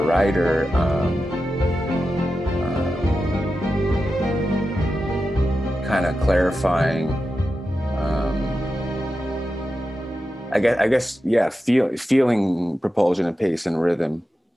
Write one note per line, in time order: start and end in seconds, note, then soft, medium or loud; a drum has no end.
0.00 0.10 C2 medium
0.00 0.75 D#3 medium
0.00 0.75 D#4 medium
0.00 0.75 G4 medium
0.00 0.17 A4 medium
0.00 3.06 C5 medium
0.00 0.17 F5 medium
0.16 0.34 C2 medium
0.16 0.68 C2 medium
0.16 0.35 C3 medium
0.16 0.25 C4 medium
0.16 0.25 D#4 medium
0.16 0.73 G4 medium
0.16 0.74 G4 medium
0.16 0.24 D#5 medium
0.16 0.24 G5 medium
0.16 0.46 G5 medium
0.16 taiko medium
0.45 0.62 C2 medium
0.45 0.53 C4 medium
0.45 0.53 D#4 medium
0.45 0.53 D#5 medium
0.45 0.74 D#5 medium
0.45 0.53 G5 soft
0.73 1.25 F1 medium
0.73 0.91 F2 medium
0.73 0.95 C3 medium
0.73 3.06 F3 medium
0.73 0.92 F3 medium
0.73 0.94 A3 medium
0.73 0.81 C4 medium
0.73 3.06 C4 medium
0.73 0.81 F4 medium
0.73 1.32 F4 medium
0.73 1.31 F4 medium
0.73 3.06 A4 medium
0.73 0.81 C5 medium
0.73 1.30 D5 medium
0.73 0.81 A5 medium
0.73 taiko loud
1.02 1.20 F3 medium
1.02 1.10 C4 soft
1.02 1.10 F4 soft
1.02 1.10 C5 soft
1.02 1.10 A5 soft
1.02 taiko low soft
1.31 1.83 F1 medium
1.31 1.49 F3 medium
1.31 1.39 C4 medium
1.31 1.50 C4 medium
1.31 1.39 F4 medium
1.31 1.88 A4 medium
1.31 1.90 A4 medium
1.31 1.39 C5 medium
1.31 1.61 C5 medium
1.31 1.39 A5 medium
1.60 1.78 F2 medium
1.60 1.78 F3 medium
1.60 1.68 C4 medium
1.60 1.68 F4 medium
1.60 1.68 C5 medium
1.60 1.88 F5 medium
1.60 1.68 A5 medium
1.60 taiko medium
1.89 2.40 F1 medium
1.89 2.10 C3 medium
1.89 2.07 F3 medium
1.89 2.10 A3 medium
1.89 1.97 C4 medium
1.89 2.06 C4 medium
1.89 1.97 F4 medium
1.89 2.45 F4 medium
1.89 2.46 F4 medium
1.89 1.97 C5 medium
1.89 2.17 D5 medium
1.89 1.98 A5 medium
2.17 2.35 F3 medium
2.17 2.25 C4 medium
2.17 2.36 C4 medium
2.17 2.25 F4 medium
2.17 2.26 C5 medium
2.17 2.47 C5 medium
2.17 2.26 A5 medium
2.46 2.90 F1 medium
2.46 2.98 F1 medium
2.46 2.64 F2 medium
2.46 2.64 F3 medium
2.46 2.54 C4 medium
2.46 2.54 F4 medium
2.46 3.03 F4 medium
2.46 3.04 F4 medium
2.46 2.54 C5 medium
2.46 3.05 D5 medium
2.46 2.54 A5 medium
2.46 taiko medium
2.75 2.93 F2 medium
2.75 2.83 C4 medium
2.75 2.83 F4 medium
2.75 2.84 C5 medium
2.75 2.84 A5 medium
3.03 3.56 G1 medium
3.03 3.22 G2 medium
3.03 3.22 D#3 medium
3.03 3.26 D#3 medium
3.03 7.65 G3 medium
3.03 3.11 A#3 medium
3.03 5.36 A#3 medium
3.03 3.26 A#3 medium
3.03 3.62 D#4 medium
3.03 3.63 D#4 medium
3.03 7.66 G4 medium
3.03 3.11 A#4 medium
3.03 3.33 D#5 medium
3.03 7.66 D#5 medium
3.03 3.14 D#5 medium
3.03 3.13 G5 medium
3.03 taiko loud
3.32 3.51 G3 medium
3.32 3.40 A#3 medium
3.32 3.40 A#4 medium
3.32 4.78 C5 medium
3.32 3.41 D#5 medium
3.32 3.42 G5 medium
3.62 4.13 G1 medium
3.62 4.14 G1 medium
3.62 3.79 G3 medium
3.62 3.70 A#3 medium
3.62 3.80 A#3 medium
3.62 4.05 G4 medium
3.62 3.70 A#4 medium
3.62 3.70 D#5 medium
3.62 3.71 G5 medium
3.90 4.08 G2 medium
3.90 4.09 D#3 medium
3.90 3.98 A#3 medium
3.90 3.99 A#4 medium
3.90 4.01 D#5 medium
3.90 4.01 G5 medium
3.90 taiko medium
4.05 4.19 C5 medium
4.05 4.20 C5 loud
4.20 4.71 G1 medium
4.20 4.42 D#3 medium
4.20 4.38 G3 medium
4.20 4.29 A#3 medium
4.20 4.38 A#3 medium
4.20 4.41 A#3 medium
4.20 4.29 A#4 medium
4.20 4.78 A#4 medium
4.20 4.79 A#4 medium
4.20 4.30 D#5 medium
4.20 4.30 G5 medium
4.49 4.66 G3 medium
4.49 4.57 A#3 medium
4.49 4.67 A#3 medium
4.49 4.57 A#4 medium
4.49 4.59 D#5 medium
4.49 4.59 G5 medium
4.76 5.29 G1 medium
4.76 4.94 G2 medium
4.76 4.96 D#3 medium
4.76 4.86 A#3 medium
4.76 5.36 G4 medium
4.76 4.85 A#4 medium
4.76 5.07 A#4 medium
4.76 4.88 D#5 medium
4.76 4.87 G5 medium
4.76 taiko medium
5.06 5.24 G2 medium
5.06 5.15 A#3 soft
5.06 5.15 A#4 medium
5.06 5.35 D5 medium
5.06 5.17 D#5 soft
5.06 5.16 G5 soft
5.34 5.86 C2 medium
5.34 5.53 C2 medium
5.34 5.87 C2 medium
5.34 5.54 C3 medium
5.34 5.57 D#3 medium
5.34 5.56 G3 medium
5.34 5.44 C4 medium
5.34 7.34 C4 medium
5.34 7.38 C4 medium
5.34 7.66 C4 medium
5.34 5.44 G4 medium
5.34 7.37 D#5 medium
5.34 5.44 D#5 medium
5.34 5.44 G5 medium
5.34 taiko loud
5.64 5.82 C3 medium
5.64 5.73 C4 soft
5.64 5.73 G4 soft
5.64 5.73 D#5 soft
5.64 5.73 G5 soft
5.93 6.45 C2 medium
5.93 6.11 C3 medium
5.93 6.11 G3 medium
5.93 6.02 C4 soft
5.93 6.02 G4 soft
5.93 6.02 D#5 soft
5.93 6.01 G5 soft
6.21 6.39 C2 medium
6.21 6.40 C3 medium
6.21 6.31 C4 soft
6.21 6.31 G4 soft
6.21 6.29 D#5 soft
6.21 6.29 G5 soft
6.21 taiko medium
6.49 7.02 C2 medium
6.49 6.69 C3 medium
6.49 6.71 D#3 soft
6.49 6.72 G3 soft
6.49 6.69 G3 medium
6.49 6.60 C4 soft
6.49 6.59 G4 soft
6.49 6.57 D#5 soft
6.49 6.57 G5 soft
6.79 6.97 C3 medium
6.79 6.98 G3 medium
6.79 6.88 C4 soft
6.79 6.89 G4 soft
6.79 6.87 D#5 soft
6.79 6.87 G5 soft
6.79 taiko mid medium
7.08 7.26 C2 medium
7.08 7.60 C2 medium
7.08 7.60 C2 soft
7.08 7.27 C3 medium
7.08 7.17 C4 soft
7.08 7.17 G4 soft
7.08 7.17 D#5 soft
7.08 7.16 G5 soft
7.08 taiko low-mid medium
7.37 7.54 C2 medium
7.37 7.45 C4 soft
7.37 7.45 G4 soft
7.37 7.45 D#5 soft
7.37 7.45 G5 soft
7.37 taiko low medium
7.66 10.65 C2 medium
7.66 10.66 D#3 medium
7.66 10.65 G3 medium
7.66 10.66 G3 medium
7.66 10.65 C4 medium
7.66 10.65 D#4 medium
7.66 10.66 G4 medium
7.66 10.66 D#5 medium
7.66 10.65 G5 medium
7.66 sub drop medium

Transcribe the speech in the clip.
writer. Um, um, kind of clarifying um, I guess, I guess, yeah, feel, feeling propulsion and pace and rhythm